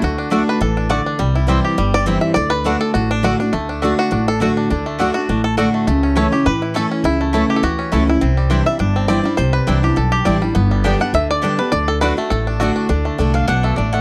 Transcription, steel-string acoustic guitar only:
0.02 0.29 D3 medium
0.30 0.59 D3 medium
0.30 0.60 A3 medium
0.30 0.60 D4 medium
0.30 0.60 F#4 loud
0.61 0.89 E3 medium
0.90 1.18 D3 medium
1.19 1.75 C3 medium
1.47 1.76 E3 medium
1.47 1.76 G3 medium
1.47 1.77 C4 medium
1.47 1.77 E4 medium
1.78 2.34 G2 loud
2.06 2.35 E3 loud
2.06 2.35 G3 loud
2.06 2.35 C4 loud
2.06 2.36 E4 medium
2.36 2.63 D3 medium
2.64 2.93 D3 medium
2.64 2.93 A3 medium
2.64 2.94 D4 medium
2.64 2.94 F#4 medium
2.95 3.51 A2 medium
3.23 3.39 D3 medium
3.23 3.39 A3 medium
3.23 3.40 D4 medium
3.23 3.39 F#4 medium
3.40 3.54 D4 medium
3.40 3.53 F#4 medium
3.53 3.82 D3 medium
3.83 4.11 D3 medium
3.83 4.11 A3 medium
3.83 4.11 D4 medium
3.83 4.12 F#4 loud
4.11 4.67 A2 medium
4.40 4.69 D3 medium
4.40 4.69 A3 medium
4.40 4.69 D4 medium
4.40 4.70 F#4 loud
4.71 4.98 D3 medium
4.99 5.15 D3 medium
4.99 5.15 A3 medium
4.99 5.15 D4 medium
4.99 5.14 F#4 loud
5.15 5.29 D4 soft
5.15 5.28 F#4 medium
5.29 5.85 A2 medium
5.57 5.86 D3 medium
5.57 5.86 A3 medium
5.57 5.86 D4 medium
5.57 5.87 F#4 loud
5.88 6.43 C#3 medium
6.16 6.32 E3 medium
6.16 6.32 A3 medium
6.16 6.32 C#4 medium
6.16 6.31 E4 medium
6.32 6.46 C#4 medium
6.32 6.45 E4 medium
6.46 6.74 E3 medium
6.75 7.03 E3 medium
6.75 7.04 A3 medium
6.75 7.04 C#4 loud
6.75 7.04 E4 medium
7.04 7.60 C#3 medium
7.33 7.61 E3 medium
7.33 7.62 A3 medium
7.33 7.62 C#4 medium
7.33 7.62 E4 medium
7.63 7.90 E3 medium
7.92 8.07 E3 medium
7.92 8.08 A3 medium
7.92 8.08 C#4 loud
7.92 8.06 E4 loud
8.07 8.21 C#4 soft
8.07 8.20 E4 medium
8.21 8.77 C3 medium
8.50 8.66 E3 medium
8.50 8.66 G3 medium
8.50 8.66 D4 loud
8.50 8.65 E4 medium
8.66 8.80 D4 medium
8.66 8.79 E4 medium
8.79 9.35 G2 medium
9.08 9.24 E3 medium
9.08 9.25 G3 medium
9.08 9.24 D4 medium
9.08 9.22 E4 medium
9.24 9.38 D4 medium
9.24 9.37 E4 medium
9.38 9.94 C3 loud
9.67 9.83 E3 medium
9.67 9.83 G3 loud
9.67 9.83 D4 medium
9.67 9.82 E4 medium
9.83 9.97 D4 medium
9.83 9.96 E4 medium
9.96 10.52 G2 medium
10.25 10.41 E3 medium
10.25 10.41 G3 medium
10.25 10.42 D4 loud
10.25 10.40 E4 medium
10.41 10.56 D4 medium
10.41 10.55 E4 medium
10.55 11.11 G2 medium
10.84 11.00 D3 medium
10.84 11.00 G3 medium
10.84 11.00 B3 medium
10.84 10.99 G4 loud
11.00 11.14 B3 medium
11.00 11.13 G4 medium
11.14 11.41 D3 loud
11.42 11.58 D3 medium
11.42 11.59 G3 medium
11.42 11.59 B3 loud
11.42 11.57 G4 loud
11.58 11.73 B3 medium
11.58 11.72 G4 medium
11.72 12.00 D3 medium
12.01 12.17 D3 medium
12.01 12.17 A3 medium
12.01 12.18 D4 loud
12.01 12.16 F#4 loud
12.17 12.31 D4 soft
12.17 12.30 F#4 medium
12.31 12.87 A2 medium
12.60 12.88 D3 medium
12.60 12.89 A3 medium
12.60 12.89 D4 medium
12.60 12.89 F#4 loud
12.89 13.17 D3 medium
13.18 13.47 D3 medium
13.18 13.47 A3 medium
13.18 13.47 D4 medium
13.18 13.48 F#4 medium
13.49 13.76 B2 medium
13.78 14.01 A2 medium

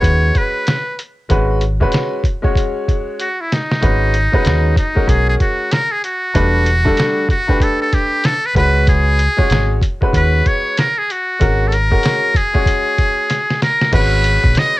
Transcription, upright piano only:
0.00 0.73 G#3 medium
0.00 0.73 C#4 medium
0.00 0.73 F#4 medium
0.00 0.74 B4 medium
1.29 1.61 G#3 medium
1.29 1.61 C#4 medium
1.29 1.62 F#4 medium
1.29 1.62 B4 medium
1.80 2.20 G#3 medium
1.80 2.21 C#4 medium
1.80 2.21 F#4 medium
1.80 2.21 B4 medium
2.42 3.25 G#3 medium
2.42 3.25 C#4 medium
2.42 3.26 F#4 medium
2.42 3.26 C#5 medium
3.81 4.13 G#3 medium
3.81 4.14 C#4 medium
3.81 4.14 F#4 medium
3.81 4.14 B4 medium
4.32 4.73 G#3 medium
4.32 4.73 C#4 medium
4.32 4.73 F#4 medium
4.32 4.74 B4 medium
4.95 5.77 G#3 medium
4.95 5.78 C#4 medium
4.95 5.78 F#4 medium
4.95 5.78 A#4 medium
6.34 6.67 G3 medium
6.34 6.66 A3 medium
6.34 6.66 D4 medium
6.34 6.67 B4 medium
6.84 7.26 G3 medium
6.84 7.25 A3 medium
6.84 7.25 D4 medium
6.84 7.26 A4 medium
7.47 8.30 A3 medium
7.47 8.30 D4 medium
7.47 8.31 G4 medium
7.47 8.31 B4 medium
8.55 9.19 G#3 medium
8.55 9.19 C#4 medium
8.55 9.19 F#4 medium
8.55 9.20 B4 medium
9.37 9.78 G#3 medium
9.37 9.78 C#4 medium
9.37 9.78 F#4 medium
9.37 9.79 C#5 medium
10.01 10.83 G#3 medium
10.01 10.84 C#4 medium
10.01 10.84 F#4 medium
10.01 10.84 B4 medium
11.39 11.71 G#3 medium
11.39 11.72 C#4 medium
11.39 11.72 F#4 medium
11.39 11.72 A#4 medium
11.90 12.30 G#3 medium
11.90 12.31 C#4 medium
11.90 12.31 F#4 medium
11.90 12.31 A#4 medium
12.53 13.36 G#3 medium
12.53 13.36 C#4 medium
12.53 13.36 F#4 medium
12.53 13.37 C#5 medium
13.92 14.79 G#3 medium
13.92 14.79 C#4 medium
13.92 14.79 F#4 medium
13.92 14.79 B4 medium

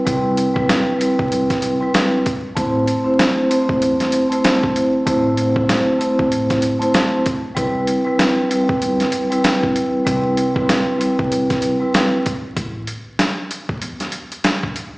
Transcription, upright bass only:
0.07 0.62 C2 loud
1.19 1.74 C2 medium
2.57 2.84 A1 loud
3.82 4.09 E2 medium
5.07 5.62 A1 loud
6.19 6.74 A1 medium
7.57 7.84 C2 loud
8.82 9.09 G1 medium
10.07 10.62 C2 loud
11.19 11.74 C2 medium
12.57 12.84 A1 loud
13.82 14.09 E2 medium

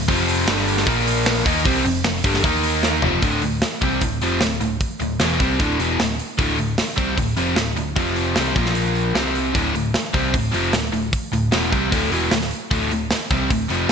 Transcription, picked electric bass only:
0.09 0.45 F1 medium
0.47 0.84 G1 medium
0.87 1.42 A#1 medium
1.46 1.64 D#2 loud
1.66 1.84 C2 medium
1.85 2.04 F1 medium
2.06 2.24 F1 medium
2.24 2.43 G1 medium
2.44 2.99 D#2 medium
3.04 3.22 F1 loud
3.23 3.41 D1 medium
3.43 3.61 D1 medium
3.82 4.01 C2 medium
4.01 4.20 D1 medium
4.22 4.40 F1 medium
4.42 4.60 D1 medium
4.61 4.80 D1 medium
5.01 5.19 D1 medium
5.20 5.39 E1 medium
5.40 5.59 C2 medium
5.60 5.78 D1 medium
5.80 5.98 E1 medium
6.00 6.18 D1 medium
6.39 6.57 D1 medium
6.60 6.78 D1 medium
6.98 7.17 C2 medium
7.17 7.36 D1 medium
7.37 7.56 F1 medium
7.57 7.76 D1 medium
7.77 7.96 D1 medium
7.96 8.34 F1 medium
8.37 8.55 C2 medium
8.56 9.11 A#1 medium
9.15 9.52 C2 medium
9.55 9.74 D1 medium
9.74 9.93 D1 medium
10.14 10.33 C2 medium
10.34 10.52 D1 medium
10.54 10.72 F1 medium
10.74 10.92 D1 medium
10.93 11.12 D1 medium
11.33 11.51 D1 medium
11.53 11.71 E1 medium
11.73 11.91 C2 medium
11.92 12.11 D1 medium
12.12 12.30 E1 medium
12.32 12.50 D1 medium
12.71 12.90 D1 medium
12.91 13.10 D1 medium
13.31 13.49 C2 medium
13.50 13.69 D1 medium
13.70 13.88 F1 medium

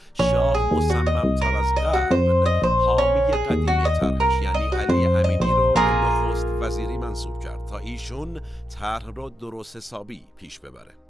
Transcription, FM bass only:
0.19 0.68 A#1 loud
0.71 1.20 D#2 loud
1.24 2.05 C2 loud
2.11 2.59 F2 loud
2.62 3.44 A#1 medium
3.50 3.98 D#2 loud
4.02 4.83 C2 medium
4.89 5.37 F2 loud
5.40 5.71 A#1 loud
5.75 9.28 A#1 medium

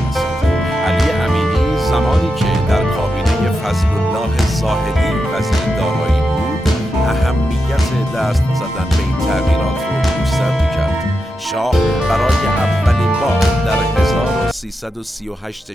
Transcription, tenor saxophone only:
0.15 0.44 C4 loud
0.43 1.29 E4 loud
1.27 1.57 D4 loud
1.56 2.39 C4 loud
2.40 2.69 C4 medium
2.67 2.84 E4 loud
2.83 2.98 D4 medium
2.96 3.23 C4 loud
3.23 3.51 A#3 medium
3.53 4.35 A3 medium
4.67 4.94 C4 medium
4.96 5.13 E4 loud
5.12 5.27 D4 medium
5.26 5.56 C4 medium
5.54 5.84 E4 loud
5.83 6.95 C4 medium
9.12 9.21 D4 medium
9.20 9.78 C4 loud
9.77 10.32 E4 loud
10.32 11.41 E4 loud
11.73 12.02 C4 loud
12.00 12.58 D4 loud
12.56 12.84 E4 loud
12.83 13.28 D4 loud
13.26 13.39 A#3 medium
13.40 13.80 A#3 medium
13.95 14.26 C4 loud
14.24 14.51 A#3 loud

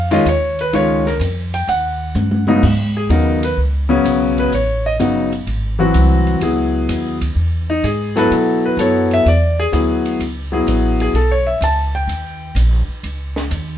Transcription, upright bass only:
0.00 0.24 F2 medium
0.25 0.71 D#2 medium
0.73 1.19 C#2 medium
1.20 1.66 F2 loud
1.68 2.14 D#2 medium
2.15 2.61 G2 medium
2.63 3.09 G#2 medium
3.09 3.56 D#2 medium
3.57 4.03 C#2 medium
4.04 4.51 B1 medium
4.52 4.98 A1 medium
4.99 5.46 G1 medium
5.46 5.93 G#1 medium
5.94 6.40 C2 loud
6.89 7.35 D#2 medium
7.35 7.82 E2 medium
7.83 8.29 G#2 medium
8.31 8.77 B2 medium
8.77 9.23 F#2 medium
9.25 9.71 E2 medium
9.73 10.18 D2 medium
10.19 10.65 C#2 medium
10.67 11.13 A1 medium
11.13 11.60 B1 medium
11.61 12.07 C#2 medium
12.07 12.54 D#2 medium
12.55 12.86 A#1 medium
12.88 muted upright bass stroke soft
13.03 13.49 C#2 medium
13.51 13.77 D#2 loud

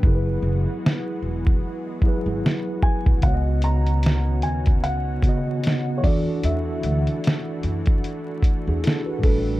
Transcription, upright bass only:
0.04 0.41 F#1 loud
0.42 0.65 F#1 medium
1.22 1.60 E1 medium
2.26 2.42 G#1 medium
3.06 3.22 B1 medium
3.23 4.43 C#2 medium
4.43 4.84 D#2 medium
4.84 5.21 C#2 medium
6.04 6.26 E2 loud
6.44 6.81 E2 loud
6.84 7.06 D2 medium
7.64 8.01 F#2 medium
8.67 8.83 E2 medium
9.24 9.59 A1 medium

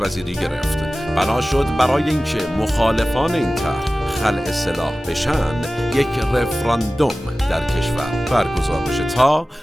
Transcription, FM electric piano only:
0.00 0.65 A#2 medium
0.00 0.65 F4 medium
0.00 0.63 G4 medium
0.00 0.64 A#4 medium
0.00 0.64 D5 medium
0.63 1.47 D#3 medium
0.63 0.94 D#4 medium
0.63 0.94 G4 medium
0.63 0.94 A#4 medium
0.63 0.94 D5 medium
1.07 1.48 D#4 medium
1.07 1.48 G4 medium
1.07 1.49 A#4 medium
1.07 1.49 D5 medium
1.65 2.48 D#4 medium
1.65 2.48 G4 medium
1.65 2.48 A#4 medium
1.65 2.49 D#5 medium
2.97 3.82 A#2 medium
2.97 3.29 D4 medium
2.97 3.29 F4 medium
2.97 3.29 A4 medium
2.97 3.29 A#4 medium
3.41 3.83 D4 medium
3.41 3.83 F4 medium
3.41 3.83 A4 medium
3.41 3.84 A#4 medium
4.01 4.83 D4 medium
4.01 4.84 F4 medium
4.01 4.84 A4 medium
4.01 4.84 A#4 medium
5.33 6.18 A#2 medium
5.33 5.64 D4 medium
5.33 5.64 F4 medium
5.33 5.64 A4 medium
5.33 5.65 A#4 medium
5.77 6.19 D4 medium
5.77 6.19 F4 medium
5.77 6.19 A4 medium
5.77 6.19 A#4 medium
6.35 7.18 D4 medium
6.35 7.19 F4 medium
6.35 7.19 A4 medium
6.35 7.19 C5 medium
7.68 8.53 A#2 medium
7.68 7.99 D4 medium
7.68 8.00 F4 medium
7.68 8.00 G4 medium
7.68 8.00 A#4 medium
8.12 8.54 D4 medium
8.12 8.54 F4 medium
8.12 8.54 G4 medium
8.12 8.54 A#4 medium
8.71 9.23 D4 medium
8.71 9.23 F4 medium
8.71 9.23 G4 medium
8.71 9.23 A#4 medium

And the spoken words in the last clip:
وزیری گرفت. بنا شد برای اینکه مخالفان این طرح خلع سلاح بشن یک رفراندوم در کشور برگزار بشه تا